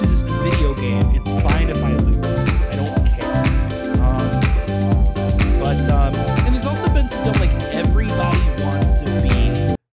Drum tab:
RD |----------------|--x---x---x---x-|--x---x---x---x-|--x---x---x---x-|
HH |--o---o---o---o-|--o---o---o---o-|--o---o---o---o-|--o---o---o---o-|
SH |----------------|xx-xxx-xxx-xxx-x|xx-xxx-xxx-xxx-x|xx-xxx-xxx-xxx-x|
CP |----x------xx---|----x-------x---|----x-------x---|----x-------x---|
BD |o---o---o--oo---|o---o---o---o---|o---o---o--oo---|o---o---o---o---|

RD |--x---x---x---x-|
HH |--o---o---o---o-|
SH |xx-xxx-xxx-xxx-x|
CP |----x-------x---|
BD |o---o---o--oo---|